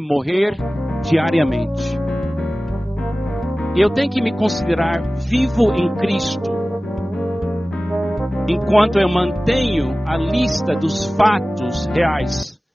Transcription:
0.32 G3
0.46 G3
0.59 C2 D#3 G3 A#3 D4
0.74 D#3 G3 A#3 C4 D4
0.88 D#3 G3 A#3 D4
1.03 G2 A#3
1.18 D#3 G3 A#3 C4 D4
1.48 A#1 D#4
1.65 C#4
1.77 F3 G#3 C4 C#4
1.92 F3 G#3 C4 C#4
2.07 F3 G#3 C4 C#4
2.23 D#2
2.37 F3 G3 A#3 C#4
2.53 A#1
2.68 G#1 G3
2.85 G3
2.96 D#3 G3 A#3 C4
3.11 D#3 G3 A#3 C4
3.26 D#3 G3 A#3 D4
3.42 D#2 C4
3.57 D#3 G3 A#3 C4 D#4
3.87 G2 A#3
4.04 B3
4.17 F3 G3 B3 D4
4.31 F3 G3 B3 D4
4.46 F3 G3 B3 D4
4.60 D2
4.75 F3 G3 B3 D4
5.04 C2
5.34 D#3 G3 A#3 D4
5.63 D#3 G3 A#3 C4 F4
5.79 G2
5.94 D#3 G3 A#3 D4
6.11 D#3 C4
6.23 G2 D#3 G3 A#3 D4
6.40 C#3 A#3
6.52 F3 G3 A#3 C#4
6.70 D3 A#3
6.82 A#2 F3 G3 A#3 C#4
6.97 F#2
7.12 C#3 E3 G#3 A#3 C#4
7.41 F2 E3 G#3 A#3 C#4
7.71 G3 G#3 C4 D#4
7.88 G#3 D#4
8.01 G3 G#3 C4 D#4
8.17 C2 D#3 C4
8.31 D#3 G3 G#3 C4 D4
8.49 C3 G#3
8.61 D2 G3 G#3 C4 F4
8.77 D3 A#3
8.90 F3 G#3 C4 D4
9.07 F3 D4
9.21 F3 G#3 C4 D4
9.36 G1
9.50 F3 G3 B3 D4
9.80 C2 F3 G3 B3 D4
10.10 D#3 G3 A#3 D4
10.27 G3 D#4
10.41 D#3 G3 A#3 D#4
10.55 G2 D#3 C4
10.70 D#3 G3 A#3 C4
10.86 A#2 G3
10.99 G2 D#3 G3 A#3 D4
11.16 D3 A#3
11.30 D3 F3 G3 B3 D4
11.45 F3 D4
11.59 F3 G3 B3 F4
11.74 D2
11.88 F3 G3 B3 F4
12.05 D5
12.12 D#5
12.19 C2 F3 G3 B3 D4 G5

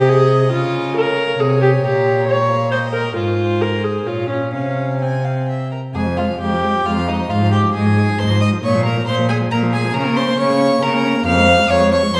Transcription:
Already playing: C3 G4 D#5 A#5
0.09 G#4 G#5
0.52 C#3 F4 G#5
0.96 A#4 C#5 F5
1.39 C3 G#4 G#5
1.62 G4
1.83 A#2 G4 A#5
2.28 C#5 A#5
2.50 F5
2.71 C5 D#5 G5
2.93 A#4
3.16 G#2 F4 C5 G#5
3.61 A#4
3.84 G#4
4.06 A#2 F4 C#5 F5
4.30 C#4
4.53 C3 C#4 F5 G#5
5.01 C4 G#5
5.25 F5
5.48 E5 G5
5.71 A#4 A#5
5.94 F2 G#3 G#4 G#5
6.06 F3
6.17 G#3 F4 F5
6.29 F3
6.40 F2 G#3 G4 G5
6.52 F3
6.63 G#3
6.75 F3
6.85 F2 G#3 F4 F5
6.97 F3
7.08 G#3 D#4 D#5
7.20 F3
7.30 G#2 G#3 F4 F5
7.41 F3
7.52 G#3 G4 G5
7.63 F3
7.74 G#2 G#3 G#4 G#5
7.86 F3
7.97 G#3
8.08 F3
8.18 G#2 G#3 C5 C6
8.30 F3
8.41 G#3 D#5 D#6
8.52 F3
8.63 A#2 A#3 C#5 C#6
8.75 F3
8.85 A#3 A#4 A#5
8.97 F3
9.07 A#2 A#3 C5 C6
9.18 F3
9.29 A#3 G#4 G#5
9.41 F3
9.51 A#2 A#3 A#4 A#5
9.63 F3
9.72 A#3 G#4 G#5
9.84 F3
9.94 C#3 C#4 A#4 A#5
10.06 A#3
10.16 C#4 C5 C6
10.27 A#3
10.38 C#3 C#4 C#5 C#6
10.49 A#3
10.61 C#4
10.72 A#3
10.82 C#3 C#4 A#4 A#5
10.93 A#3
11.04 C#4
11.15 A#3
11.26 F2 F3 F5 F6
11.37 G#3
11.47 F3
11.58 G#3
11.69 F2 F3 C#5 C#6
11.80 G#3
11.91 F3 C#5 C#6
12.02 G#3
12.13 F2 F3 C5 C6

